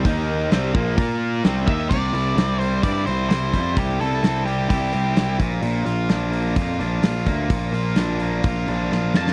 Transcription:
<<
  \new Staff \with { instrumentName = "Lead electric guitar" } { \time 4/4 \key c \mixolydian \tempo 4 = 128 r2. r8 e''8 | d''4. c''8 d''8 c''8 c''4 | g'8 a'4 g'8 g'4. r8 | r1 |
r2. r8 a''8 | }
  \new Staff \with { instrumentName = "Distorted electric guitar" } { \time 4/4 \key c \mixolydian <ees bes ees'>4 <c g c'>8 <bes, f bes>8 <bes f' bes'>4 <c g c'>8 <ees bes ees'>8 | c8 e'8 c'8 g8 e'8 c'8 e'8 g8 | c8 e'8 c'8 g8 e'8 c'8 e'8 bes,8 | bes,8 f'8 d'8 bes8 f'8 d'8 f'8 bes8 |
bes,8 f'8 d'8 bes8 f'8 d'8 f'8 bes8 | }
  \new Staff \with { instrumentName = "Distorted electric guitar" } { \time 4/4 \key c \mixolydian <ees bes ees'>4 <c g c'>8 <bes, f bes>8 <bes f' bes'>4 <c g c'>8 <ees bes ees'>8 | r1 | r1 | r1 |
r1 | }
  \new Staff \with { instrumentName = "Picked electric bass" } { \clef bass \time 4/4 \key c \mixolydian ees,4 c,8 bes,,8 bes,4 c,8 ees,8 | c,8 c,8 c,4 g,8 c,8 c,8 f,8 | c,8 c,8 c,4 c,8 c,8 c,8 bes,,8 | bes,,8 bes,,8 bes,,4 f,8 bes,,8 bes,,8 d,8 |
bes,,8 bes,,8 bes,,4 bes,,8 bes,,8 bes,,8 f,8 | }
  \new DrumStaff \with { instrumentName = "Drums" } \drummode { \time 4/4 <hho bd>4 <hho sn>8 bd8 <hho bd>4 <hho sn>8 bd8 | <cymc bd>8 hho8 <hho sn>8 hho8 <hho bd>8 hho8 <hho sn>8 <hho bd>8 | <hho bd>8 hho8 <hho sn>8 hho8 <hho bd>8 hho8 <hho sn>8 <hho bd>8 | hho8 hho8 <hho sn>8 hho8 <hho bd>8 hho8 <hho sn>8 <hho bd>8 |
<hho bd>8 hho8 <hho sn>8 hho8 <hho bd>8 hho8 sn8 sn16 sn16 | }
>>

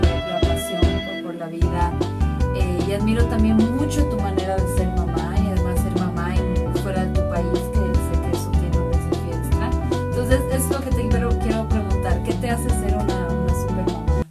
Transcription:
<<
  \new Staff \with { instrumentName = "Lead electric guitar" } { \time 4/4 \key e \minor \tempo 4 = 152 e''2. r4 | r1 | r1 | r1 |
r1 | r1 | r1 | r1 |
r1 | }
  \new Staff \with { instrumentName = "Clean electric guitar" } { \time 4/4 \key e \minor r1 | e'8. g'16 a'8 g'8 b'8 g'4 a'8 | e'8. g'16 b'4 b'8 g'4 b'8 | fis'8. g'16 a'8 g'8 b'8 g'4 a'8 |
b'8. a'16 b'4 d''8 b'4 b'8 | e'8. g'16 a'8 g'8 b'8 g'4 a'8 | e'8. g'16 b'4 b'8 g'4 b'8 | fis'8. g'16 a'8 g'8 b'8 a'4 b'8 |
fis'8. a'16 b'4 b'8 a'4 b'8 | }
  \new Staff \with { instrumentName = "Steel-string acoustic guitar" } { \time 4/4 \key e \minor <e b d' g'>8 r8 <e b d' g'>8 r8 <e b d' g'>8 r4. | <e b d' g'>8. <b d' g'>8. <e b d' g'>4 <e b d' g'>8 <e b d' g'>8. <b d' g'>16 | <e b d' g'>8. <b d' g'>8. <e b d' g'>4 <e b d' g'>8 <e b d' g'>8. <b d' g'>16 | <b, fis a d' fis'>8. <a d' fis'>8. <fis a d' fis'>4 <fis a d' fis'>8 <fis a d' fis'>8. <a d' fis'>16 |
<b, fis a d' fis'>8. <a d' fis'>8. <fis a d' fis'>4 <fis a d' fis'>8 <fis a d' fis'>8. <a d' fis'>16 | <e b d' g'>8. <b d' g'>8. <e b d' g'>4 <e b d' g'>8 <e b d' g'>8. <b d' g'>16 | <e b d' g'>8. <b d' g'>8. <e b d' g'>4 <e b d' g'>8 <e b d' g'>8. <b d' g'>16 | <b, fis a d' fis'>8. <a d' fis'>8. <fis a d' fis'>4 <fis a d' fis'>8 <fis a d' fis'>8. <a d' fis'>16 |
<b, fis a d' fis'>8. <a d' fis'>8. <fis a d' fis'>4 <fis a d' fis'>8 <fis a d' fis'>8. <a d' fis'>16 | }
  \new Staff \with { instrumentName = "Analog synth pad" } { \time 4/4 \key e \minor <d g b e'>1 | r1 | r1 | r1 |
r1 | r1 | r1 | r1 |
r1 | }
  \new Staff \with { instrumentName = "Picked electric bass" } { \clef bass \time 4/4 \key e \minor e,,8 r8 e,,8 r8 e,,8 r4. | e,,8 r16 e,,16 g,,8 d,8 b,,8 e,,8 e,,8 b,,8 | e,,8 r16 e,,16 fis,,8 g,,8 b,,8 e,4 a,,8 | b,,8 r16 b,,16 d,8 fis,8 fis,,8 a,,8 a,,8 d,8 |
b,,8 r16 b,,16 c,8 d,8 fis,,8 b,,4 d,8 | e,,8 r16 e,,16 g,,8 d,8 b,,8 e,,8 e,,8 b,,8 | e,,8 r16 e,,16 fis,,8 g,,8 b,,8 e,4 a,,8 | b,,8 r16 b,,16 d,8 fis,8 fis,,8 a,,8 a,,8 d,8 |
b,,8 r16 b,,8. d,8 fis,,8 a,,4 d,8 | }
  \new DrumStaff \with { instrumentName = "Drums" } \drummode { \time 4/4 <cymc bd sn>4 <bd sn>4 <cymc bd sn>4 r4 | <hh bd>8 <hh bd>8 <hh sn>8 <hh bd>8 <hh bd>8 <hh bd>8 <hh sn>8 hh8 | <hh bd>8 <hh bd>8 <hh sn>8 hh8 <hh bd>8 hh8 <hh sn>8 <hh bd>8 | <hh bd>8 <hh bd>8 <hh sn>8 <hh bd>8 <hh bd>8 <hh bd>8 <hh sn>8 hh8 |
<hh bd>8 <hh bd>8 <hh sn>8 hh8 <hh bd>8 hh8 <hh sn>8 <hh bd>8 | <hh bd>8 <hh bd>8 <hh sn>8 <hh bd>8 <hh bd>8 <hh bd>8 <hh sn>8 hh8 | <hh bd>8 <hh bd>8 <hh sn>8 hh8 <hh bd>8 hh8 <hh sn>8 <hh bd>8 | <hh bd>8 <hh bd>8 <hh sn>8 <hh bd>8 <hh bd>8 <hh bd>8 <hh sn>8 hh8 |
<hh bd>8 <hh bd>8 <hh sn>8 hh8 <hh bd>8 hh8 <hh sn>8 <hho bd>8 | }
>>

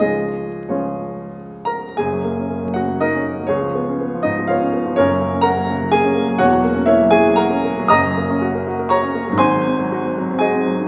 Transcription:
<<
  \new Staff \with { instrumentName = "Grand piano" } { \time 3/4 \key des \major \tempo 4 = 121 <aes' ees''>4 <f' des''>4. <bes' bes''>8 | \key fis \major <gis' gis''>4. <fis' fis''>8 <dis' ais' dis''>4 | <cis' gis' cis''>4. <dis' dis''>8 <eis' cis'' eis''>8 r8 | <cis' ais' cis''>4 <ais' fis'' ais''>4 <gis' gis''>4 |
<fis' cis'' fis''>4 <e' cis'' e''>8 <gis' gis''>8 <ais' fis'' ais''>4 | \key ees \dorian <ees'' bes'' ees'''>2 <des'' bes'' des'''>4 | <c'' aes'' c'''>2 <aes' ees'' aes''>8 r8 | }
  \new Staff \with { instrumentName = "Grand piano" } { \clef bass \time 3/4 \key des \major <des, f aes des'>4 <des, f aes des'>2 | \key fis \major <fis,, fis,>16 fis16 ais16 cis'16 ais16 fis16 cis16 fis16 ais16 cis'16 ais16 fis16 | cis,16 eis16 b16 cis'16 b16 eis16 gis,16 eis16 b16 cis'16 b16 eis16 | <fis,, fis,>16 fis16 ais16 cis'16 ais16 fis16 cis16 fis16 ais16 cis'16 ais16 fis16 |
<e,, e,>16 fis16 ais16 cis'16 ais16 fis16 e16 fis16 ais16 cis'16 ais16 fis16 | \key ees \dorian <ges,, ges,>16 ges16 bes16 des'16 ges'16 bes'16 ges'16 bes'16 ges'16 des'16 bes16 ges16 | <aes,, aes,>16 ges16 c'16 ges16 ges'16 c'16 ges16 c'16 ges'16 c'16 ges16 ees16 | }
>>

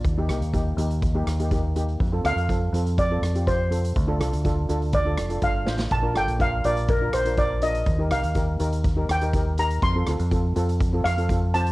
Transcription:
<<
  \new Staff \with { instrumentName = "Steel pan" } { \time 4/4 \key ees \lydian \tempo 4 = 123 d''8 r2. r8 | r8 f''4. d''4 c''4~ | c''8 r4. d''4 f''4 | a''8 g''8 f''8 d''8 bes'8 c''8 d''8 ees''8~ |
ees''8 f''4. r8 g''4 bes''8 | c'''4 r4. f''4 a''8 | }
  \new Staff \with { instrumentName = "Steel pan" } { \time 4/4 \key ees \lydian r16 <bes ees' g'>16 <bes ees' g'>16 r16 <bes ees' g'>16 r16 <bes ees' g'>8 r16 <bes ees' g'>16 r16 <bes ees' g'>16 <bes ees' g'>16 r16 <bes ees' g'>8 | r16 <c' f' a'>16 <c' f' a'>16 r16 <c' f' a'>16 r16 <c' f' a'>8 r16 <c' f' a'>16 r16 <c' f' g'>16 <c' f' g'>16 r16 <c' f' a'>8 | r16 <d' f' a'>16 <d' f' a'>16 r16 <d' f' a'>16 r16 <d' f' a'>8 r16 <d' f' a'>16 r16 <d' f' a'>16 <d' f' a'>16 r16 <d' f' c''>8 | r16 <d' f' bes'>16 <d' f' a'>16 r16 <d' f' bes'>16 r16 <d' f' bes'>8 r16 <d' f' bes'>16 r16 <d' f' bes'>16 <d' f' bes'>16 r16 <d' f' bes'>8 |
r16 <ees' g' bes'>16 <ees' g' bes'>16 r16 <ees' g' bes'>16 r16 <ees' g' bes'>8 r16 <ees' g' bes'>16 r16 <ees' g' bes'>16 <ees' g' bes'>16 r16 <ees' g' bes'>8 | r16 <c' f' a'>16 <c' f' a'>16 r16 <c' f' a'>16 r16 <c' f' a'>8 r16 <c' f' a'>16 r16 <c' f' a'>16 <c' f' a'>16 r16 <c' f' c''>8 | }
  \new Staff \with { instrumentName = "Fingered electric bass" } { \clef bass \time 4/4 \key ees \lydian ees,8 c,16 ees,8. ees,4 ees,4. | f,8 d,16 f,8. f,4 f,4. | d,8 c,16 d,8. d,4 f,,8 g,,8 a,,8 | bes,,8 g,,16 bes,,8. bes,,4 bes,,4. |
ees,8 c,16 ees,8. ees,4 ees,4. | f,8 d,16 f,8. f,4 f,4. | }
  \new DrumStaff \with { instrumentName = "Drums" } \drummode { \time 4/4 <hh bd>8 <hh ss>16 hh16 <hh bd>8 hh16 hh16 <hh bd>8 <hh ss>16 hh16 <hh bd>8 hh16 hh16 | <hh bd>8 <hh ss>16 hh16 <hh bd>8 hh16 hh16 <hh bd>8 <hh ss>16 hh16 <hh bd>8 hh16 hh16 | <hh bd>8 <hh ss>16 hh16 <hh bd>8 hh16 hh16 <hh bd>8 <hh ss>16 hh16 <hh bd>8 sn16 sn16 | <hh bd>8 <hh ss>16 hh16 <hh bd>8 hh16 hh16 <hh bd>8 <hh ss>16 hh16 <hh bd>8 hh16 hh16 |
<hh bd>8 <hh ss>16 hh16 <hh bd>8 hh16 hh16 <hh bd>8 <hh ss>16 hh16 <hh bd>8 hh16 hh16 | <hh bd>8 <hh ss>16 hh16 <hh bd>8 hh16 hh16 <hh bd>8 <hh ss>16 hh16 <hh bd>8 hh16 hh16 | }
>>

